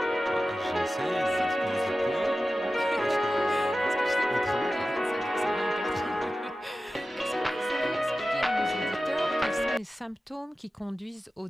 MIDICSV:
0, 0, Header, 1, 8, 480
1, 0, Start_track
1, 0, Tempo, 495868
1, 969, Time_signature, 4, 2, 24, 8
1, 9460, End_track
2, 0, Start_track
2, 0, Title_t, "Trumpet section"
2, 0, Program_c, 0, 61
2, 11, Note_on_c, 0, 70, 84
2, 490, Note_off_c, 0, 70, 0
2, 724, Note_on_c, 0, 68, 91
2, 833, Note_off_c, 0, 68, 0
2, 969, Note_on_c, 0, 66, 99
2, 1890, Note_off_c, 0, 66, 0
2, 2646, Note_on_c, 0, 70, 90
2, 2870, Note_off_c, 0, 70, 0
2, 2889, Note_on_c, 0, 68, 99
2, 3609, Note_off_c, 0, 68, 0
2, 3613, Note_on_c, 0, 71, 97
2, 3839, Note_off_c, 0, 71, 0
2, 3851, Note_on_c, 0, 71, 101
2, 4296, Note_off_c, 0, 71, 0
2, 4332, Note_on_c, 0, 68, 88
2, 4570, Note_off_c, 0, 68, 0
2, 4570, Note_on_c, 0, 64, 81
2, 4810, Note_off_c, 0, 64, 0
2, 4810, Note_on_c, 0, 66, 89
2, 5289, Note_off_c, 0, 66, 0
2, 5290, Note_on_c, 0, 68, 85
2, 6009, Note_off_c, 0, 68, 0
2, 7207, Note_on_c, 0, 71, 95
2, 7654, Note_off_c, 0, 71, 0
2, 7686, Note_on_c, 0, 75, 100
2, 7911, Note_off_c, 0, 75, 0
2, 7925, Note_on_c, 0, 76, 95
2, 8167, Note_off_c, 0, 76, 0
2, 8169, Note_on_c, 0, 78, 114
2, 8615, Note_off_c, 0, 78, 0
2, 8647, Note_on_c, 0, 75, 106
2, 9128, Note_off_c, 0, 75, 0
2, 9130, Note_on_c, 0, 73, 98
2, 9460, Note_off_c, 0, 73, 0
2, 9460, End_track
3, 0, Start_track
3, 0, Title_t, "Violin section"
3, 0, Program_c, 1, 48
3, 0, Note_on_c, 1, 66, 65
3, 0, Note_on_c, 1, 73, 77
3, 0, Note_on_c, 1, 75, 66
3, 962, Note_on_c, 1, 58, 72
3, 2849, Note_off_c, 1, 66, 0
3, 2866, Note_off_c, 1, 58, 0
3, 2881, Note_on_c, 1, 66, 68
3, 4769, Note_off_c, 1, 73, 0
3, 4770, Note_off_c, 1, 75, 0
3, 4812, Note_on_c, 1, 70, 85
3, 4813, Note_on_c, 1, 56, 73
3, 6211, Note_off_c, 1, 66, 0
3, 6236, Note_off_c, 1, 56, 0
3, 6236, Note_off_c, 1, 70, 0
3, 6732, Note_on_c, 1, 59, 80
3, 6732, Note_on_c, 1, 75, 92
3, 6734, Note_on_c, 1, 66, 77
3, 8631, Note_off_c, 1, 59, 0
3, 8631, Note_off_c, 1, 75, 0
3, 8648, Note_on_c, 1, 63, 77
3, 8649, Note_on_c, 1, 73, 88
3, 8650, Note_on_c, 1, 58, 83
3, 9460, Note_off_c, 1, 58, 0
3, 9460, Note_off_c, 1, 63, 0
3, 9460, Note_off_c, 1, 66, 0
3, 9460, Note_off_c, 1, 73, 0
3, 9460, End_track
4, 0, Start_track
4, 0, Title_t, "Electric grand piano"
4, 0, Program_c, 2, 2
4, 0, Note_on_c, 2, 49, 70
4, 0, Note_on_c, 2, 56, 68
4, 0, Note_on_c, 2, 59, 66
4, 0, Note_on_c, 2, 63, 68
4, 0, Note_on_c, 2, 64, 69
4, 0, Note_on_c, 2, 66, 81
4, 218, Note_off_c, 2, 49, 0
4, 220, Note_off_c, 2, 56, 0
4, 221, Note_off_c, 2, 59, 0
4, 221, Note_off_c, 2, 63, 0
4, 222, Note_off_c, 2, 64, 0
4, 223, Note_off_c, 2, 66, 0
4, 244, Note_on_c, 2, 56, 64
4, 245, Note_on_c, 2, 49, 69
4, 248, Note_on_c, 2, 59, 64
4, 249, Note_on_c, 2, 63, 64
4, 252, Note_on_c, 2, 64, 64
4, 253, Note_on_c, 2, 66, 76
4, 585, Note_off_c, 2, 49, 0
4, 585, Note_off_c, 2, 56, 0
4, 587, Note_off_c, 2, 59, 0
4, 587, Note_off_c, 2, 63, 0
4, 589, Note_off_c, 2, 64, 0
4, 589, Note_off_c, 2, 66, 0
4, 616, Note_on_c, 2, 49, 73
4, 618, Note_on_c, 2, 56, 65
4, 619, Note_on_c, 2, 59, 64
4, 621, Note_on_c, 2, 63, 66
4, 623, Note_on_c, 2, 64, 66
4, 624, Note_on_c, 2, 66, 78
4, 941, Note_off_c, 2, 49, 0
4, 942, Note_off_c, 2, 56, 0
4, 943, Note_off_c, 2, 59, 0
4, 944, Note_off_c, 2, 63, 0
4, 945, Note_off_c, 2, 64, 0
4, 945, Note_off_c, 2, 66, 0
4, 964, Note_on_c, 2, 58, 77
4, 968, Note_on_c, 2, 61, 71
4, 971, Note_on_c, 2, 63, 72
4, 975, Note_on_c, 2, 66, 85
4, 1305, Note_off_c, 2, 58, 0
4, 1307, Note_off_c, 2, 61, 0
4, 1308, Note_off_c, 2, 63, 0
4, 1310, Note_off_c, 2, 66, 0
4, 1335, Note_on_c, 2, 58, 76
4, 1338, Note_on_c, 2, 61, 67
4, 1342, Note_on_c, 2, 63, 68
4, 1346, Note_on_c, 2, 66, 79
4, 1785, Note_off_c, 2, 58, 0
4, 1787, Note_off_c, 2, 61, 0
4, 1789, Note_off_c, 2, 63, 0
4, 1791, Note_off_c, 2, 66, 0
4, 1809, Note_on_c, 2, 58, 71
4, 1813, Note_on_c, 2, 61, 67
4, 1816, Note_on_c, 2, 63, 68
4, 1819, Note_on_c, 2, 66, 81
4, 2138, Note_off_c, 2, 58, 0
4, 2140, Note_off_c, 2, 61, 0
4, 2141, Note_off_c, 2, 63, 0
4, 2143, Note_off_c, 2, 66, 0
4, 2163, Note_on_c, 2, 58, 73
4, 2166, Note_on_c, 2, 61, 63
4, 2169, Note_on_c, 2, 63, 65
4, 2171, Note_on_c, 2, 66, 80
4, 2504, Note_off_c, 2, 58, 0
4, 2505, Note_off_c, 2, 61, 0
4, 2507, Note_off_c, 2, 63, 0
4, 2508, Note_off_c, 2, 66, 0
4, 2534, Note_on_c, 2, 58, 73
4, 2537, Note_on_c, 2, 61, 66
4, 2540, Note_on_c, 2, 63, 67
4, 2544, Note_on_c, 2, 66, 77
4, 2860, Note_off_c, 2, 58, 0
4, 2862, Note_off_c, 2, 61, 0
4, 2863, Note_off_c, 2, 63, 0
4, 2865, Note_off_c, 2, 66, 0
4, 2881, Note_on_c, 2, 49, 76
4, 2883, Note_on_c, 2, 56, 71
4, 2886, Note_on_c, 2, 63, 69
4, 2887, Note_on_c, 2, 59, 72
4, 2889, Note_on_c, 2, 64, 72
4, 2890, Note_on_c, 2, 66, 84
4, 3223, Note_off_c, 2, 49, 0
4, 3224, Note_off_c, 2, 56, 0
4, 3226, Note_off_c, 2, 59, 0
4, 3226, Note_off_c, 2, 63, 0
4, 3227, Note_off_c, 2, 64, 0
4, 3228, Note_off_c, 2, 66, 0
4, 3253, Note_on_c, 2, 49, 73
4, 3255, Note_on_c, 2, 56, 69
4, 3258, Note_on_c, 2, 59, 68
4, 3260, Note_on_c, 2, 63, 69
4, 3261, Note_on_c, 2, 64, 68
4, 3262, Note_on_c, 2, 66, 85
4, 3704, Note_off_c, 2, 49, 0
4, 3706, Note_off_c, 2, 56, 0
4, 3707, Note_off_c, 2, 59, 0
4, 3708, Note_off_c, 2, 63, 0
4, 3708, Note_off_c, 2, 64, 0
4, 3709, Note_off_c, 2, 66, 0
4, 3729, Note_on_c, 2, 49, 74
4, 3732, Note_on_c, 2, 56, 72
4, 3732, Note_on_c, 2, 59, 70
4, 3734, Note_on_c, 2, 63, 70
4, 3737, Note_on_c, 2, 64, 67
4, 3740, Note_on_c, 2, 66, 81
4, 4058, Note_off_c, 2, 49, 0
4, 4059, Note_off_c, 2, 56, 0
4, 4059, Note_off_c, 2, 59, 0
4, 4061, Note_off_c, 2, 63, 0
4, 4062, Note_off_c, 2, 64, 0
4, 4063, Note_off_c, 2, 66, 0
4, 4084, Note_on_c, 2, 49, 69
4, 4085, Note_on_c, 2, 56, 65
4, 4087, Note_on_c, 2, 59, 63
4, 4090, Note_on_c, 2, 63, 66
4, 4092, Note_on_c, 2, 64, 63
4, 4094, Note_on_c, 2, 66, 77
4, 4425, Note_off_c, 2, 49, 0
4, 4425, Note_off_c, 2, 56, 0
4, 4426, Note_off_c, 2, 59, 0
4, 4428, Note_off_c, 2, 63, 0
4, 4429, Note_off_c, 2, 64, 0
4, 4429, Note_off_c, 2, 66, 0
4, 4450, Note_on_c, 2, 49, 72
4, 4454, Note_on_c, 2, 56, 66
4, 4454, Note_on_c, 2, 59, 67
4, 4458, Note_on_c, 2, 63, 66
4, 4458, Note_on_c, 2, 64, 67
4, 4460, Note_on_c, 2, 66, 82
4, 4778, Note_off_c, 2, 49, 0
4, 4780, Note_off_c, 2, 59, 0
4, 4781, Note_off_c, 2, 56, 0
4, 4782, Note_off_c, 2, 63, 0
4, 4782, Note_off_c, 2, 64, 0
4, 4783, Note_off_c, 2, 66, 0
4, 4801, Note_on_c, 2, 44, 79
4, 4804, Note_on_c, 2, 58, 73
4, 4806, Note_on_c, 2, 59, 73
4, 4810, Note_on_c, 2, 63, 72
4, 4811, Note_on_c, 2, 66, 87
4, 5143, Note_off_c, 2, 44, 0
4, 5145, Note_off_c, 2, 58, 0
4, 5145, Note_off_c, 2, 59, 0
4, 5147, Note_off_c, 2, 63, 0
4, 5148, Note_off_c, 2, 66, 0
4, 5173, Note_on_c, 2, 44, 77
4, 5175, Note_on_c, 2, 58, 72
4, 5177, Note_on_c, 2, 59, 72
4, 5179, Note_on_c, 2, 63, 68
4, 5184, Note_on_c, 2, 66, 82
4, 5624, Note_off_c, 2, 44, 0
4, 5626, Note_off_c, 2, 58, 0
4, 5627, Note_off_c, 2, 59, 0
4, 5627, Note_off_c, 2, 63, 0
4, 5630, Note_off_c, 2, 66, 0
4, 5653, Note_on_c, 2, 44, 76
4, 5654, Note_on_c, 2, 58, 68
4, 5658, Note_on_c, 2, 59, 70
4, 5659, Note_on_c, 2, 63, 69
4, 5663, Note_on_c, 2, 66, 84
4, 5980, Note_off_c, 2, 44, 0
4, 5980, Note_off_c, 2, 58, 0
4, 5982, Note_off_c, 2, 59, 0
4, 5983, Note_off_c, 2, 63, 0
4, 5985, Note_off_c, 2, 66, 0
4, 6003, Note_on_c, 2, 44, 70
4, 6005, Note_on_c, 2, 58, 67
4, 6008, Note_on_c, 2, 59, 65
4, 6011, Note_on_c, 2, 63, 67
4, 6013, Note_on_c, 2, 66, 81
4, 6246, Note_off_c, 2, 44, 0
4, 6247, Note_off_c, 2, 58, 0
4, 6248, Note_off_c, 2, 59, 0
4, 6250, Note_off_c, 2, 63, 0
4, 6251, Note_off_c, 2, 66, 0
4, 6726, Note_on_c, 2, 59, 86
4, 6730, Note_on_c, 2, 63, 78
4, 6732, Note_on_c, 2, 64, 78
4, 6736, Note_on_c, 2, 66, 96
4, 7066, Note_off_c, 2, 59, 0
4, 7068, Note_off_c, 2, 63, 0
4, 7069, Note_off_c, 2, 64, 0
4, 7071, Note_off_c, 2, 66, 0
4, 7094, Note_on_c, 2, 59, 84
4, 7097, Note_on_c, 2, 63, 77
4, 7100, Note_on_c, 2, 52, 75
4, 7104, Note_on_c, 2, 66, 92
4, 7545, Note_off_c, 2, 59, 0
4, 7546, Note_off_c, 2, 63, 0
4, 7548, Note_off_c, 2, 52, 0
4, 7550, Note_off_c, 2, 66, 0
4, 7573, Note_on_c, 2, 59, 81
4, 7577, Note_on_c, 2, 63, 76
4, 7579, Note_on_c, 2, 52, 79
4, 7583, Note_on_c, 2, 66, 91
4, 7900, Note_off_c, 2, 59, 0
4, 7902, Note_off_c, 2, 63, 0
4, 7903, Note_off_c, 2, 52, 0
4, 7905, Note_off_c, 2, 66, 0
4, 8290, Note_on_c, 2, 59, 74
4, 8293, Note_on_c, 2, 63, 70
4, 8298, Note_on_c, 2, 64, 69
4, 8300, Note_on_c, 2, 68, 80
4, 8618, Note_off_c, 2, 59, 0
4, 8620, Note_off_c, 2, 63, 0
4, 8622, Note_off_c, 2, 64, 0
4, 8624, Note_off_c, 2, 68, 0
4, 8639, Note_on_c, 2, 58, 86
4, 8640, Note_on_c, 2, 61, 75
4, 8645, Note_on_c, 2, 63, 79
4, 8649, Note_on_c, 2, 66, 98
4, 8982, Note_off_c, 2, 58, 0
4, 8983, Note_off_c, 2, 61, 0
4, 8985, Note_off_c, 2, 63, 0
4, 8987, Note_off_c, 2, 66, 0
4, 9005, Note_on_c, 2, 58, 84
4, 9006, Note_on_c, 2, 61, 74
4, 9010, Note_on_c, 2, 63, 74
4, 9014, Note_on_c, 2, 66, 96
4, 9460, Note_off_c, 2, 58, 0
4, 9460, Note_off_c, 2, 61, 0
4, 9460, Note_off_c, 2, 63, 0
4, 9460, Note_off_c, 2, 66, 0
4, 9460, End_track
5, 0, Start_track
5, 0, Title_t, "Clean electric guitar"
5, 0, Program_c, 3, 27
5, 6729, Note_on_c, 3, 61, 102
5, 6793, Note_off_c, 3, 61, 0
5, 6970, Note_on_c, 3, 73, 80
5, 7066, Note_off_c, 3, 73, 0
5, 7211, Note_on_c, 3, 63, 82
5, 7307, Note_off_c, 3, 63, 0
5, 7341, Note_on_c, 3, 56, 73
5, 7423, Note_off_c, 3, 56, 0
5, 7449, Note_on_c, 3, 61, 75
5, 7546, Note_off_c, 3, 61, 0
5, 7576, Note_on_c, 3, 61, 105
5, 7610, Note_off_c, 3, 61, 0
5, 7688, Note_on_c, 3, 61, 100
5, 7753, Note_off_c, 3, 61, 0
5, 7819, Note_on_c, 3, 73, 80
5, 7852, Note_off_c, 3, 73, 0
5, 7930, Note_on_c, 3, 56, 75
5, 7994, Note_off_c, 3, 56, 0
5, 8300, Note_on_c, 3, 61, 79
5, 8354, Note_off_c, 3, 61, 0
5, 8538, Note_on_c, 3, 61, 104
5, 8571, Note_off_c, 3, 61, 0
5, 8652, Note_on_c, 3, 63, 104
5, 8715, Note_off_c, 3, 63, 0
5, 8892, Note_on_c, 3, 75, 78
5, 8987, Note_off_c, 3, 75, 0
5, 9134, Note_on_c, 3, 63, 83
5, 9228, Note_off_c, 3, 63, 0
5, 9261, Note_on_c, 3, 58, 75
5, 9343, Note_off_c, 3, 58, 0
5, 9369, Note_on_c, 3, 63, 77
5, 9460, Note_off_c, 3, 63, 0
5, 9460, End_track
6, 0, Start_track
6, 0, Title_t, "Fingered electric bass"
6, 0, Program_c, 4, 33
6, 6731, Note_on_c, 4, 37, 95
6, 7052, Note_off_c, 4, 37, 0
6, 7209, Note_on_c, 4, 37, 97
6, 7309, Note_off_c, 4, 37, 0
6, 7581, Note_on_c, 4, 47, 81
6, 7891, Note_off_c, 4, 47, 0
6, 7930, Note_on_c, 4, 37, 86
6, 8030, Note_off_c, 4, 37, 0
6, 8060, Note_on_c, 4, 49, 80
6, 8145, Note_off_c, 4, 49, 0
6, 8297, Note_on_c, 4, 44, 92
6, 8608, Note_off_c, 4, 44, 0
6, 8650, Note_on_c, 4, 39, 101
6, 8972, Note_off_c, 4, 39, 0
6, 9128, Note_on_c, 4, 39, 102
6, 9228, Note_off_c, 4, 39, 0
6, 9460, End_track
7, 0, Start_track
7, 0, Title_t, "Muted fingered electric bass strokes"
7, 7103, Note_on_c, 9, 29, 44
7, 7199, Note_off_c, 9, 29, 0
7, 9015, Note_on_c, 9, 29, 42
7, 9112, Note_off_c, 9, 29, 0
7, 9372, Note_on_c, 9, 29, 43
7, 9460, Note_off_c, 9, 29, 0
7, 9460, End_track
8, 0, Start_track
8, 0, Title_t, "Drums"
8, 13, Note_on_c, 9, 69, 52
8, 110, Note_off_c, 9, 69, 0
8, 145, Note_on_c, 9, 69, 23
8, 241, Note_off_c, 9, 69, 0
8, 249, Note_on_c, 9, 69, 75
8, 346, Note_off_c, 9, 69, 0
8, 381, Note_on_c, 9, 69, 35
8, 478, Note_off_c, 9, 69, 0
8, 483, Note_on_c, 9, 69, 47
8, 580, Note_off_c, 9, 69, 0
8, 603, Note_on_c, 9, 69, 21
8, 700, Note_off_c, 9, 69, 0
8, 731, Note_on_c, 9, 69, 81
8, 828, Note_off_c, 9, 69, 0
8, 853, Note_on_c, 9, 69, 34
8, 950, Note_off_c, 9, 69, 0
8, 972, Note_on_c, 9, 69, 46
8, 1069, Note_off_c, 9, 69, 0
8, 1100, Note_on_c, 9, 69, 23
8, 1197, Note_off_c, 9, 69, 0
8, 1212, Note_on_c, 9, 69, 73
8, 1308, Note_off_c, 9, 69, 0
8, 1337, Note_on_c, 9, 69, 33
8, 1434, Note_off_c, 9, 69, 0
8, 1449, Note_on_c, 9, 69, 41
8, 1546, Note_off_c, 9, 69, 0
8, 1576, Note_on_c, 9, 69, 24
8, 1673, Note_off_c, 9, 69, 0
8, 1684, Note_on_c, 9, 69, 77
8, 1780, Note_off_c, 9, 69, 0
8, 1810, Note_on_c, 9, 69, 34
8, 1907, Note_off_c, 9, 69, 0
8, 1925, Note_on_c, 9, 69, 47
8, 2021, Note_off_c, 9, 69, 0
8, 2054, Note_on_c, 9, 69, 23
8, 2151, Note_off_c, 9, 69, 0
8, 2171, Note_on_c, 9, 69, 81
8, 2268, Note_off_c, 9, 69, 0
8, 2297, Note_on_c, 9, 69, 37
8, 2394, Note_off_c, 9, 69, 0
8, 2401, Note_on_c, 9, 69, 47
8, 2498, Note_off_c, 9, 69, 0
8, 2535, Note_on_c, 9, 69, 21
8, 2632, Note_off_c, 9, 69, 0
8, 2647, Note_on_c, 9, 69, 78
8, 2744, Note_off_c, 9, 69, 0
8, 2774, Note_on_c, 9, 69, 30
8, 2871, Note_off_c, 9, 69, 0
8, 2890, Note_on_c, 9, 69, 43
8, 2987, Note_off_c, 9, 69, 0
8, 3015, Note_on_c, 9, 69, 22
8, 3111, Note_off_c, 9, 69, 0
8, 3125, Note_on_c, 9, 69, 75
8, 3222, Note_off_c, 9, 69, 0
8, 3257, Note_on_c, 9, 69, 35
8, 3354, Note_off_c, 9, 69, 0
8, 3364, Note_on_c, 9, 69, 48
8, 3461, Note_off_c, 9, 69, 0
8, 3501, Note_on_c, 9, 69, 21
8, 3597, Note_off_c, 9, 69, 0
8, 3616, Note_on_c, 9, 69, 78
8, 3713, Note_off_c, 9, 69, 0
8, 3733, Note_on_c, 9, 69, 32
8, 3830, Note_off_c, 9, 69, 0
8, 3851, Note_on_c, 9, 69, 51
8, 3947, Note_off_c, 9, 69, 0
8, 3976, Note_on_c, 9, 69, 21
8, 4073, Note_off_c, 9, 69, 0
8, 4085, Note_on_c, 9, 69, 84
8, 4182, Note_off_c, 9, 69, 0
8, 4217, Note_on_c, 9, 69, 30
8, 4314, Note_off_c, 9, 69, 0
8, 4332, Note_on_c, 9, 69, 44
8, 4429, Note_off_c, 9, 69, 0
8, 4464, Note_on_c, 9, 69, 21
8, 4560, Note_off_c, 9, 69, 0
8, 4567, Note_on_c, 9, 69, 81
8, 4664, Note_off_c, 9, 69, 0
8, 4692, Note_on_c, 9, 69, 31
8, 4789, Note_off_c, 9, 69, 0
8, 4802, Note_on_c, 9, 69, 43
8, 4898, Note_off_c, 9, 69, 0
8, 4938, Note_on_c, 9, 69, 22
8, 5035, Note_off_c, 9, 69, 0
8, 5045, Note_on_c, 9, 69, 82
8, 5142, Note_off_c, 9, 69, 0
8, 5175, Note_on_c, 9, 69, 37
8, 5272, Note_off_c, 9, 69, 0
8, 5290, Note_on_c, 9, 69, 49
8, 5387, Note_off_c, 9, 69, 0
8, 5418, Note_on_c, 9, 69, 24
8, 5515, Note_off_c, 9, 69, 0
8, 5525, Note_on_c, 9, 69, 72
8, 5622, Note_off_c, 9, 69, 0
8, 5660, Note_on_c, 9, 69, 34
8, 5757, Note_off_c, 9, 69, 0
8, 5774, Note_on_c, 9, 69, 51
8, 5871, Note_off_c, 9, 69, 0
8, 5898, Note_on_c, 9, 69, 23
8, 5995, Note_off_c, 9, 69, 0
8, 6014, Note_on_c, 9, 69, 82
8, 6111, Note_off_c, 9, 69, 0
8, 6133, Note_on_c, 9, 69, 35
8, 6230, Note_off_c, 9, 69, 0
8, 6726, Note_on_c, 9, 49, 101
8, 6730, Note_on_c, 9, 36, 116
8, 6733, Note_on_c, 9, 42, 100
8, 6735, Note_on_c, 9, 69, 54
8, 6823, Note_off_c, 9, 49, 0
8, 6827, Note_off_c, 9, 36, 0
8, 6829, Note_off_c, 9, 42, 0
8, 6832, Note_off_c, 9, 69, 0
8, 6860, Note_on_c, 9, 69, 28
8, 6874, Note_on_c, 9, 42, 55
8, 6957, Note_off_c, 9, 69, 0
8, 6970, Note_off_c, 9, 42, 0
8, 6972, Note_on_c, 9, 46, 112
8, 6975, Note_on_c, 9, 69, 86
8, 7069, Note_off_c, 9, 46, 0
8, 7072, Note_off_c, 9, 69, 0
8, 7095, Note_on_c, 9, 42, 58
8, 7096, Note_on_c, 9, 69, 41
8, 7192, Note_off_c, 9, 42, 0
8, 7193, Note_off_c, 9, 69, 0
8, 7209, Note_on_c, 9, 36, 119
8, 7209, Note_on_c, 9, 42, 94
8, 7215, Note_on_c, 9, 69, 50
8, 7222, Note_on_c, 9, 39, 127
8, 7306, Note_off_c, 9, 36, 0
8, 7306, Note_off_c, 9, 42, 0
8, 7312, Note_off_c, 9, 69, 0
8, 7319, Note_off_c, 9, 39, 0
8, 7335, Note_on_c, 9, 42, 54
8, 7345, Note_on_c, 9, 69, 29
8, 7432, Note_off_c, 9, 42, 0
8, 7442, Note_off_c, 9, 69, 0
8, 7448, Note_on_c, 9, 69, 94
8, 7454, Note_on_c, 9, 46, 115
8, 7544, Note_off_c, 9, 69, 0
8, 7550, Note_off_c, 9, 46, 0
8, 7583, Note_on_c, 9, 69, 38
8, 7586, Note_on_c, 9, 42, 59
8, 7679, Note_off_c, 9, 69, 0
8, 7683, Note_off_c, 9, 42, 0
8, 7688, Note_on_c, 9, 42, 105
8, 7689, Note_on_c, 9, 36, 127
8, 7693, Note_on_c, 9, 69, 56
8, 7784, Note_off_c, 9, 42, 0
8, 7786, Note_off_c, 9, 36, 0
8, 7790, Note_off_c, 9, 69, 0
8, 7817, Note_on_c, 9, 69, 27
8, 7824, Note_on_c, 9, 42, 58
8, 7914, Note_off_c, 9, 69, 0
8, 7920, Note_off_c, 9, 42, 0
8, 7929, Note_on_c, 9, 36, 61
8, 7929, Note_on_c, 9, 46, 112
8, 7930, Note_on_c, 9, 69, 100
8, 8025, Note_off_c, 9, 46, 0
8, 8026, Note_off_c, 9, 36, 0
8, 8026, Note_off_c, 9, 69, 0
8, 8057, Note_on_c, 9, 42, 58
8, 8064, Note_on_c, 9, 69, 36
8, 8154, Note_off_c, 9, 42, 0
8, 8161, Note_off_c, 9, 69, 0
8, 8166, Note_on_c, 9, 39, 127
8, 8169, Note_on_c, 9, 36, 115
8, 8169, Note_on_c, 9, 69, 57
8, 8171, Note_on_c, 9, 42, 110
8, 8263, Note_off_c, 9, 39, 0
8, 8266, Note_off_c, 9, 36, 0
8, 8266, Note_off_c, 9, 69, 0
8, 8268, Note_off_c, 9, 42, 0
8, 8293, Note_on_c, 9, 42, 54
8, 8302, Note_on_c, 9, 69, 25
8, 8390, Note_off_c, 9, 42, 0
8, 8399, Note_off_c, 9, 69, 0
8, 8411, Note_on_c, 9, 46, 112
8, 8423, Note_on_c, 9, 69, 94
8, 8507, Note_off_c, 9, 46, 0
8, 8519, Note_off_c, 9, 69, 0
8, 8536, Note_on_c, 9, 69, 35
8, 8537, Note_on_c, 9, 42, 61
8, 8633, Note_off_c, 9, 69, 0
8, 8634, Note_off_c, 9, 42, 0
8, 8649, Note_on_c, 9, 36, 124
8, 8649, Note_on_c, 9, 42, 104
8, 8651, Note_on_c, 9, 69, 50
8, 8746, Note_off_c, 9, 36, 0
8, 8746, Note_off_c, 9, 42, 0
8, 8748, Note_off_c, 9, 69, 0
8, 8776, Note_on_c, 9, 42, 59
8, 8784, Note_on_c, 9, 69, 29
8, 8873, Note_off_c, 9, 42, 0
8, 8881, Note_off_c, 9, 69, 0
8, 8882, Note_on_c, 9, 69, 94
8, 8892, Note_on_c, 9, 46, 113
8, 8979, Note_off_c, 9, 69, 0
8, 8989, Note_off_c, 9, 46, 0
8, 9019, Note_on_c, 9, 69, 37
8, 9020, Note_on_c, 9, 42, 56
8, 9116, Note_off_c, 9, 69, 0
8, 9117, Note_off_c, 9, 42, 0
8, 9129, Note_on_c, 9, 36, 123
8, 9129, Note_on_c, 9, 39, 113
8, 9129, Note_on_c, 9, 69, 50
8, 9132, Note_on_c, 9, 42, 97
8, 9226, Note_off_c, 9, 36, 0
8, 9226, Note_off_c, 9, 39, 0
8, 9226, Note_off_c, 9, 69, 0
8, 9229, Note_off_c, 9, 42, 0
8, 9256, Note_on_c, 9, 42, 56
8, 9256, Note_on_c, 9, 69, 25
8, 9353, Note_off_c, 9, 42, 0
8, 9353, Note_off_c, 9, 69, 0
8, 9369, Note_on_c, 9, 69, 106
8, 9373, Note_on_c, 9, 46, 119
8, 9460, Note_off_c, 9, 46, 0
8, 9460, Note_off_c, 9, 69, 0
8, 9460, End_track
0, 0, End_of_file